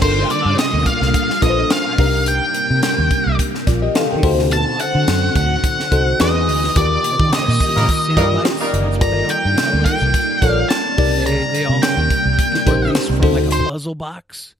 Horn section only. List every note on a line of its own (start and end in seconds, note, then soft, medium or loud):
7.76 7.87 G3 medium
7.76 7.87 A#3 medium
7.76 7.87 D#4 medium
7.76 7.87 A#4 medium
8.17 8.27 G3 medium
8.17 8.27 A#3 loud
8.17 8.26 D#4 medium
8.17 8.27 A#4 loud
8.60 8.99 G3 medium
8.60 8.99 A#3 medium
8.60 8.99 D#4 medium
8.60 8.99 A#4 loud